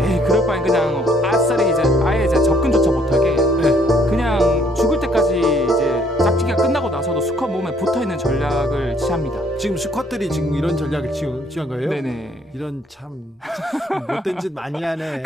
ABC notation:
X:1
M:4/4
L:1/16
Q:1/4=117
K:Bblyd
V:1 name="FM electric piano"
[FABd] z [FABc]2 z [FABd]2 z [FABd] z [FABe] z [FABd]2 [EGBc]2- | [EGBc] z [EGBd]2 z [EGBc]2 z [EGBd] z [EGBd] z [EGBd]2 [FABd]2- | [FABd] z [FABd]2 z [FABd]2 z [FABd] z [FABd] z [FABe]3 z | [FAce]2 z [FAce]4- [FAce] z4 z [FAce]2 z |
[FGBd] z [FGBd]3 z [FGBc]4- [FGBc] z4 z | [_EGBd]2 z [EGBd]4- [EGBd] z4 z [EGB_e] [FGBd]2- | [FGBd] z [FGBd]3 z [FGBd]4- [FGBd] z4 z |]
V:2 name="FM electric piano" clef=bass
[B,,,B,,]12- [B,,,B,,]2 [C,,C,]2- | [C,,C,]12- [C,,C,]2 [B,,,B,,]2- | [B,,,B,,]12- [B,,,B,,]2 z2 | F,,16 |
[B,,,B,,]16 | [_E,,_E,]12- [E,,E,]2 [D,,D,]2- | [D,,D,]12- [D,,D,]2 z2 |]